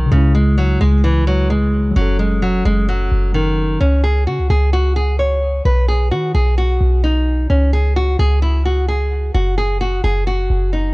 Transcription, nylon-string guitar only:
0, 0, Header, 1, 2, 480
1, 0, Start_track
1, 0, Key_signature, 4, "minor"
1, 0, Tempo, 461538
1, 119, Time_signature, 4, 2, 24, 8
1, 11367, End_track
2, 0, Start_track
2, 0, Title_t, "Nylon-string guitar"
2, 0, Program_c, 0, 24
2, 119, Note_on_c, 0, 49, 80
2, 331, Note_off_c, 0, 49, 0
2, 360, Note_on_c, 0, 56, 83
2, 572, Note_off_c, 0, 56, 0
2, 599, Note_on_c, 0, 54, 85
2, 811, Note_off_c, 0, 54, 0
2, 839, Note_on_c, 0, 56, 94
2, 1051, Note_off_c, 0, 56, 0
2, 1079, Note_on_c, 0, 52, 85
2, 1291, Note_off_c, 0, 52, 0
2, 1321, Note_on_c, 0, 54, 87
2, 1532, Note_off_c, 0, 54, 0
2, 1559, Note_on_c, 0, 56, 78
2, 2010, Note_off_c, 0, 56, 0
2, 2039, Note_on_c, 0, 54, 87
2, 2251, Note_off_c, 0, 54, 0
2, 2279, Note_on_c, 0, 56, 85
2, 2491, Note_off_c, 0, 56, 0
2, 2519, Note_on_c, 0, 54, 89
2, 2731, Note_off_c, 0, 54, 0
2, 2760, Note_on_c, 0, 56, 97
2, 2972, Note_off_c, 0, 56, 0
2, 3001, Note_on_c, 0, 54, 87
2, 3451, Note_off_c, 0, 54, 0
2, 3477, Note_on_c, 0, 51, 74
2, 3929, Note_off_c, 0, 51, 0
2, 3958, Note_on_c, 0, 61, 84
2, 4171, Note_off_c, 0, 61, 0
2, 4198, Note_on_c, 0, 68, 81
2, 4410, Note_off_c, 0, 68, 0
2, 4441, Note_on_c, 0, 66, 79
2, 4652, Note_off_c, 0, 66, 0
2, 4680, Note_on_c, 0, 68, 81
2, 4892, Note_off_c, 0, 68, 0
2, 4920, Note_on_c, 0, 66, 92
2, 5132, Note_off_c, 0, 66, 0
2, 5158, Note_on_c, 0, 68, 81
2, 5371, Note_off_c, 0, 68, 0
2, 5398, Note_on_c, 0, 73, 74
2, 5850, Note_off_c, 0, 73, 0
2, 5880, Note_on_c, 0, 71, 80
2, 6091, Note_off_c, 0, 71, 0
2, 6119, Note_on_c, 0, 68, 78
2, 6331, Note_off_c, 0, 68, 0
2, 6358, Note_on_c, 0, 66, 87
2, 6571, Note_off_c, 0, 66, 0
2, 6599, Note_on_c, 0, 68, 85
2, 6811, Note_off_c, 0, 68, 0
2, 6841, Note_on_c, 0, 66, 88
2, 7291, Note_off_c, 0, 66, 0
2, 7318, Note_on_c, 0, 63, 75
2, 7770, Note_off_c, 0, 63, 0
2, 7798, Note_on_c, 0, 61, 75
2, 8011, Note_off_c, 0, 61, 0
2, 8040, Note_on_c, 0, 68, 79
2, 8252, Note_off_c, 0, 68, 0
2, 8282, Note_on_c, 0, 66, 84
2, 8493, Note_off_c, 0, 66, 0
2, 8521, Note_on_c, 0, 68, 92
2, 8732, Note_off_c, 0, 68, 0
2, 8758, Note_on_c, 0, 64, 86
2, 8971, Note_off_c, 0, 64, 0
2, 9001, Note_on_c, 0, 66, 86
2, 9212, Note_off_c, 0, 66, 0
2, 9240, Note_on_c, 0, 68, 80
2, 9691, Note_off_c, 0, 68, 0
2, 9718, Note_on_c, 0, 66, 84
2, 9931, Note_off_c, 0, 66, 0
2, 9960, Note_on_c, 0, 68, 81
2, 10172, Note_off_c, 0, 68, 0
2, 10200, Note_on_c, 0, 66, 88
2, 10412, Note_off_c, 0, 66, 0
2, 10440, Note_on_c, 0, 68, 88
2, 10652, Note_off_c, 0, 68, 0
2, 10679, Note_on_c, 0, 66, 86
2, 11130, Note_off_c, 0, 66, 0
2, 11158, Note_on_c, 0, 63, 73
2, 11367, Note_off_c, 0, 63, 0
2, 11367, End_track
0, 0, End_of_file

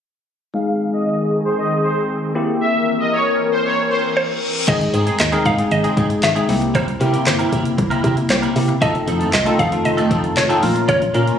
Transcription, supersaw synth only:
0, 0, Header, 1, 2, 480
1, 0, Start_track
1, 0, Tempo, 517241
1, 502, Time_signature, 4, 2, 24, 8
1, 10563, End_track
2, 0, Start_track
2, 0, Title_t, "Supersaw synth"
2, 0, Program_c, 0, 81
2, 502, Note_on_c, 0, 77, 95
2, 665, Note_off_c, 0, 77, 0
2, 862, Note_on_c, 0, 75, 79
2, 944, Note_off_c, 0, 75, 0
2, 980, Note_on_c, 0, 75, 87
2, 1063, Note_off_c, 0, 75, 0
2, 1343, Note_on_c, 0, 72, 68
2, 1424, Note_off_c, 0, 72, 0
2, 1463, Note_on_c, 0, 75, 80
2, 1626, Note_off_c, 0, 75, 0
2, 1703, Note_on_c, 0, 72, 82
2, 1784, Note_off_c, 0, 72, 0
2, 2421, Note_on_c, 0, 76, 95
2, 2585, Note_off_c, 0, 76, 0
2, 2783, Note_on_c, 0, 75, 74
2, 2864, Note_off_c, 0, 75, 0
2, 2903, Note_on_c, 0, 73, 88
2, 2985, Note_off_c, 0, 73, 0
2, 3262, Note_on_c, 0, 72, 69
2, 3344, Note_off_c, 0, 72, 0
2, 3380, Note_on_c, 0, 73, 80
2, 3544, Note_off_c, 0, 73, 0
2, 3620, Note_on_c, 0, 72, 78
2, 3702, Note_off_c, 0, 72, 0
2, 10563, End_track
0, 0, End_of_file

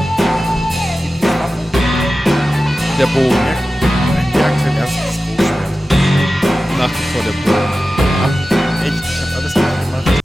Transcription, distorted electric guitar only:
0, 0, Header, 1, 2, 480
1, 0, Start_track
1, 0, Key_signature, 3, "minor"
1, 0, Tempo, 520833
1, 1608, Time_signature, 4, 2, 24, 8
1, 9402, End_track
2, 0, Start_track
2, 0, Title_t, "Distorted electric guitar"
2, 0, Program_c, 0, 30
2, 1607, Note_on_c, 0, 47, 80
2, 1617, Note_on_c, 0, 54, 96
2, 1619, Note_on_c, 0, 59, 112
2, 1800, Note_off_c, 0, 47, 0
2, 1805, Note_off_c, 0, 54, 0
2, 1806, Note_off_c, 0, 59, 0
2, 3526, Note_on_c, 0, 47, 101
2, 3532, Note_on_c, 0, 54, 93
2, 3538, Note_on_c, 0, 59, 107
2, 3720, Note_off_c, 0, 47, 0
2, 3723, Note_off_c, 0, 54, 0
2, 3726, Note_off_c, 0, 59, 0
2, 5450, Note_on_c, 0, 42, 90
2, 5459, Note_on_c, 0, 49, 94
2, 5465, Note_on_c, 0, 54, 101
2, 5642, Note_off_c, 0, 42, 0
2, 5647, Note_off_c, 0, 49, 0
2, 5650, Note_off_c, 0, 54, 0
2, 7357, Note_on_c, 0, 42, 90
2, 7369, Note_on_c, 0, 49, 103
2, 7370, Note_on_c, 0, 54, 97
2, 7554, Note_off_c, 0, 42, 0
2, 7560, Note_off_c, 0, 49, 0
2, 7561, Note_off_c, 0, 54, 0
2, 9271, Note_on_c, 0, 42, 93
2, 9282, Note_on_c, 0, 49, 97
2, 9289, Note_on_c, 0, 54, 94
2, 9402, Note_off_c, 0, 42, 0
2, 9402, Note_off_c, 0, 49, 0
2, 9402, Note_off_c, 0, 54, 0
2, 9402, End_track
0, 0, End_of_file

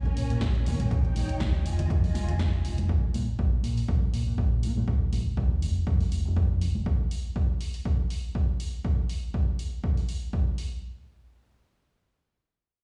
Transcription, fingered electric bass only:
0, 0, Header, 1, 3, 480
1, 0, Start_track
1, 0, Tempo, 495868
1, 881, Time_signature, 4, 2, 24, 8
1, 12421, End_track
2, 0, Start_track
2, 0, Title_t, "Fingered electric bass"
2, 0, Program_c, 0, 33
2, 161, Note_on_c, 0, 46, 83
2, 240, Note_off_c, 0, 46, 0
2, 288, Note_on_c, 0, 46, 96
2, 357, Note_off_c, 0, 46, 0
2, 401, Note_on_c, 0, 34, 89
2, 638, Note_on_c, 0, 46, 78
2, 653, Note_off_c, 0, 34, 0
2, 719, Note_off_c, 0, 46, 0
2, 769, Note_on_c, 0, 46, 89
2, 837, Note_off_c, 0, 46, 0
2, 881, Note_on_c, 0, 39, 98
2, 960, Note_off_c, 0, 39, 0
2, 1120, Note_on_c, 0, 34, 84
2, 1199, Note_off_c, 0, 34, 0
2, 1361, Note_on_c, 0, 39, 88
2, 1514, Note_off_c, 0, 39, 0
2, 1597, Note_on_c, 0, 29, 85
2, 1753, Note_off_c, 0, 29, 0
2, 1839, Note_on_c, 0, 41, 90
2, 1994, Note_off_c, 0, 41, 0
2, 2078, Note_on_c, 0, 29, 85
2, 2158, Note_off_c, 0, 29, 0
2, 2208, Note_on_c, 0, 29, 79
2, 2277, Note_off_c, 0, 29, 0
2, 2320, Note_on_c, 0, 41, 97
2, 2474, Note_off_c, 0, 41, 0
2, 2559, Note_on_c, 0, 29, 79
2, 2639, Note_off_c, 0, 29, 0
2, 2688, Note_on_c, 0, 29, 93
2, 2757, Note_off_c, 0, 29, 0
2, 2800, Note_on_c, 0, 34, 94
2, 2879, Note_off_c, 0, 34, 0
2, 3039, Note_on_c, 0, 46, 90
2, 3119, Note_off_c, 0, 46, 0
2, 3280, Note_on_c, 0, 34, 91
2, 3434, Note_off_c, 0, 34, 0
2, 3518, Note_on_c, 0, 46, 83
2, 3673, Note_off_c, 0, 46, 0
2, 3760, Note_on_c, 0, 34, 76
2, 3839, Note_off_c, 0, 34, 0
2, 3999, Note_on_c, 0, 46, 83
2, 4079, Note_off_c, 0, 46, 0
2, 4128, Note_on_c, 0, 46, 95
2, 4196, Note_off_c, 0, 46, 0
2, 4239, Note_on_c, 0, 34, 87
2, 4479, Note_on_c, 0, 46, 76
2, 4494, Note_off_c, 0, 34, 0
2, 4559, Note_off_c, 0, 46, 0
2, 4608, Note_on_c, 0, 46, 91
2, 4677, Note_off_c, 0, 46, 0
2, 4720, Note_on_c, 0, 39, 94
2, 4799, Note_off_c, 0, 39, 0
2, 4959, Note_on_c, 0, 34, 88
2, 5039, Note_off_c, 0, 34, 0
2, 5200, Note_on_c, 0, 39, 90
2, 5354, Note_off_c, 0, 39, 0
2, 5439, Note_on_c, 0, 29, 81
2, 5594, Note_off_c, 0, 29, 0
2, 5680, Note_on_c, 0, 41, 77
2, 5760, Note_off_c, 0, 41, 0
2, 5920, Note_on_c, 0, 29, 84
2, 5999, Note_off_c, 0, 29, 0
2, 6049, Note_on_c, 0, 29, 97
2, 6117, Note_off_c, 0, 29, 0
2, 6161, Note_on_c, 0, 41, 89
2, 6400, Note_on_c, 0, 29, 78
2, 6415, Note_off_c, 0, 41, 0
2, 6479, Note_off_c, 0, 29, 0
2, 6531, Note_on_c, 0, 29, 89
2, 6598, Note_off_c, 0, 29, 0
2, 12421, End_track
3, 0, Start_track
3, 0, Title_t, "Muted fingered electric bass strokes"
3, 1248, Note_on_c, 9, 29, 42
3, 1345, Note_off_c, 9, 29, 0
3, 5086, Note_on_c, 9, 29, 42
3, 5183, Note_off_c, 9, 29, 0
3, 12421, End_track
0, 0, End_of_file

